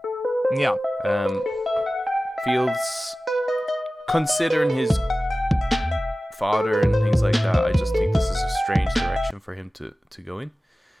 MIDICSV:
0, 0, Header, 1, 4, 480
1, 0, Start_track
1, 0, Key_signature, 1, "minor"
1, 0, Tempo, 405405
1, 46, Time_signature, 4, 2, 24, 8
1, 11021, End_track
2, 0, Start_track
2, 0, Title_t, "Synth pluck"
2, 0, Program_c, 0, 84
2, 49, Note_on_c, 0, 69, 87
2, 231, Note_off_c, 0, 69, 0
2, 294, Note_on_c, 0, 71, 75
2, 473, Note_off_c, 0, 71, 0
2, 530, Note_on_c, 0, 72, 83
2, 980, Note_off_c, 0, 72, 0
2, 997, Note_on_c, 0, 76, 83
2, 1183, Note_off_c, 0, 76, 0
2, 1247, Note_on_c, 0, 72, 82
2, 1429, Note_off_c, 0, 72, 0
2, 1483, Note_on_c, 0, 71, 81
2, 1666, Note_off_c, 0, 71, 0
2, 1724, Note_on_c, 0, 69, 84
2, 1907, Note_off_c, 0, 69, 0
2, 1964, Note_on_c, 0, 76, 106
2, 2148, Note_off_c, 0, 76, 0
2, 2204, Note_on_c, 0, 78, 84
2, 2387, Note_off_c, 0, 78, 0
2, 2445, Note_on_c, 0, 79, 81
2, 2784, Note_off_c, 0, 79, 0
2, 2815, Note_on_c, 0, 76, 78
2, 2903, Note_off_c, 0, 76, 0
2, 2940, Note_on_c, 0, 79, 84
2, 3117, Note_off_c, 0, 79, 0
2, 3165, Note_on_c, 0, 76, 90
2, 3843, Note_off_c, 0, 76, 0
2, 3877, Note_on_c, 0, 71, 92
2, 4063, Note_off_c, 0, 71, 0
2, 4124, Note_on_c, 0, 75, 79
2, 4307, Note_off_c, 0, 75, 0
2, 4364, Note_on_c, 0, 75, 77
2, 4816, Note_off_c, 0, 75, 0
2, 4841, Note_on_c, 0, 78, 87
2, 5025, Note_off_c, 0, 78, 0
2, 5083, Note_on_c, 0, 75, 85
2, 5267, Note_off_c, 0, 75, 0
2, 5330, Note_on_c, 0, 71, 85
2, 5511, Note_off_c, 0, 71, 0
2, 5561, Note_on_c, 0, 69, 82
2, 5745, Note_off_c, 0, 69, 0
2, 5802, Note_on_c, 0, 76, 107
2, 5986, Note_off_c, 0, 76, 0
2, 6040, Note_on_c, 0, 78, 90
2, 6225, Note_off_c, 0, 78, 0
2, 6281, Note_on_c, 0, 79, 84
2, 6622, Note_off_c, 0, 79, 0
2, 6644, Note_on_c, 0, 76, 80
2, 6736, Note_off_c, 0, 76, 0
2, 6771, Note_on_c, 0, 79, 88
2, 6952, Note_off_c, 0, 79, 0
2, 7003, Note_on_c, 0, 76, 84
2, 7681, Note_off_c, 0, 76, 0
2, 7730, Note_on_c, 0, 69, 87
2, 7911, Note_off_c, 0, 69, 0
2, 7975, Note_on_c, 0, 71, 78
2, 8154, Note_off_c, 0, 71, 0
2, 8210, Note_on_c, 0, 72, 83
2, 8660, Note_off_c, 0, 72, 0
2, 8676, Note_on_c, 0, 76, 85
2, 8862, Note_off_c, 0, 76, 0
2, 8927, Note_on_c, 0, 72, 83
2, 9109, Note_off_c, 0, 72, 0
2, 9163, Note_on_c, 0, 71, 82
2, 9347, Note_off_c, 0, 71, 0
2, 9404, Note_on_c, 0, 69, 83
2, 9587, Note_off_c, 0, 69, 0
2, 9644, Note_on_c, 0, 76, 106
2, 9827, Note_off_c, 0, 76, 0
2, 9884, Note_on_c, 0, 78, 85
2, 10067, Note_off_c, 0, 78, 0
2, 10124, Note_on_c, 0, 79, 84
2, 10464, Note_off_c, 0, 79, 0
2, 10495, Note_on_c, 0, 76, 81
2, 10583, Note_off_c, 0, 76, 0
2, 10619, Note_on_c, 0, 79, 83
2, 10797, Note_off_c, 0, 79, 0
2, 10847, Note_on_c, 0, 76, 89
2, 11021, Note_off_c, 0, 76, 0
2, 11021, End_track
3, 0, Start_track
3, 0, Title_t, "808-style bass"
3, 0, Program_c, 1, 38
3, 5807, Note_on_c, 1, 28, 110
3, 6498, Note_off_c, 1, 28, 0
3, 6526, Note_on_c, 1, 28, 111
3, 6887, Note_on_c, 1, 40, 92
3, 6905, Note_off_c, 1, 28, 0
3, 7067, Note_on_c, 1, 28, 105
3, 7085, Note_off_c, 1, 40, 0
3, 7238, Note_off_c, 1, 28, 0
3, 8087, Note_on_c, 1, 45, 106
3, 8433, Note_off_c, 1, 45, 0
3, 8446, Note_on_c, 1, 45, 104
3, 8907, Note_off_c, 1, 45, 0
3, 8926, Note_on_c, 1, 33, 107
3, 9157, Note_off_c, 1, 33, 0
3, 9167, Note_on_c, 1, 33, 107
3, 9526, Note_on_c, 1, 45, 96
3, 9544, Note_off_c, 1, 33, 0
3, 9640, Note_off_c, 1, 45, 0
3, 9647, Note_on_c, 1, 28, 107
3, 10108, Note_off_c, 1, 28, 0
3, 10366, Note_on_c, 1, 28, 111
3, 11021, Note_off_c, 1, 28, 0
3, 11021, End_track
4, 0, Start_track
4, 0, Title_t, "Drums"
4, 5807, Note_on_c, 9, 36, 106
4, 5925, Note_off_c, 9, 36, 0
4, 6526, Note_on_c, 9, 36, 91
4, 6644, Note_off_c, 9, 36, 0
4, 6766, Note_on_c, 9, 38, 117
4, 6772, Note_on_c, 9, 39, 90
4, 6885, Note_off_c, 9, 38, 0
4, 6891, Note_off_c, 9, 39, 0
4, 8087, Note_on_c, 9, 36, 91
4, 8206, Note_off_c, 9, 36, 0
4, 8446, Note_on_c, 9, 36, 97
4, 8564, Note_off_c, 9, 36, 0
4, 8687, Note_on_c, 9, 38, 114
4, 8693, Note_on_c, 9, 39, 91
4, 8805, Note_off_c, 9, 38, 0
4, 8811, Note_off_c, 9, 39, 0
4, 8927, Note_on_c, 9, 36, 87
4, 9045, Note_off_c, 9, 36, 0
4, 9168, Note_on_c, 9, 36, 94
4, 9286, Note_off_c, 9, 36, 0
4, 9647, Note_on_c, 9, 36, 100
4, 9765, Note_off_c, 9, 36, 0
4, 10366, Note_on_c, 9, 36, 96
4, 10484, Note_off_c, 9, 36, 0
4, 10607, Note_on_c, 9, 38, 115
4, 10613, Note_on_c, 9, 39, 93
4, 10725, Note_off_c, 9, 38, 0
4, 10731, Note_off_c, 9, 39, 0
4, 11021, End_track
0, 0, End_of_file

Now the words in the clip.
yeah. Um, feels considering his father and things like that. I just think this is a strange direction for him to to go in.